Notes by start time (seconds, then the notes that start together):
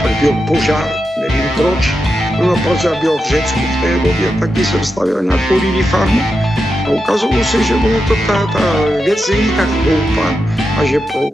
0.03 A1 A2 G5, kick, open hi-hat
0.29 A1 A2
0.54 G1 G2 G5, snare, open hi-hat
0.82 E5
1.05 open hi-hat
1.29 C2 C3, kick
1.55 snare, open hi-hat
1.79 G1 G2, kick
2.04 A1 A2 A5, kick, open hi-hat
2.21 G5
2.29 A1 A2
2.33 E5
2.43 A5
2.54 G1 G2 A5, snare, open hi-hat
2.68 G5
2.80 E5
2.93 A5
3.05 A5, open hi-hat
3.19 G5
3.30 C2 C3 E5, kick
3.45 A5
3.54 C2 C3, snare, open hi-hat
3.59 A5
4.05 A1 A2, kick, open hi-hat
4.30 A1 A2
4.55 G1 G2, snare, open hi-hat
5.05 open hi-hat
5.30 C2 C3, kick
5.55 snare, open hi-hat
5.81 G1 G2, kick
6.06 A1 A2 A5, kick, open hi-hat
6.21 G5
6.31 A1 A2 E5
6.44 A5
6.56 G1 G2 A5, snare, open hi-hat
6.72 G5
6.85 E5
6.98 A5
7.06 open hi-hat
7.11 A5
7.22 G5
7.31 C2 C3 E5, kick
7.46 A5
7.56 A5, snare, open hi-hat
7.82 G1 G2, kick
8.07 A1 A2, kick, open hi-hat
8.32 A1 A2 B5
8.49 A5
8.57 G1 G2, snare, open hi-hat
8.61 E5
8.74 F#5
8.87 E5
9.00 C#5
9.07 open hi-hat
9.13 A4
9.24 B4
9.32 C2 C3, kick
9.37 A4
9.48 F#4
9.57 snare, open hi-hat
9.73 E4
9.82 G1 G2 E4, kick
10.07 A1 A2, kick, open hi-hat
10.33 A1 A2
10.57 G1 G2 A5, snare, open hi-hat
11.07 G5, open hi-hat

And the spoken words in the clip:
pak byl požár, nevím proč. No protože byl v Řecku v té době, taky jsem stavil nějakou rybí farmu. A ukázalo se, že ono to, ta, ta věc není tak hloupá a že pro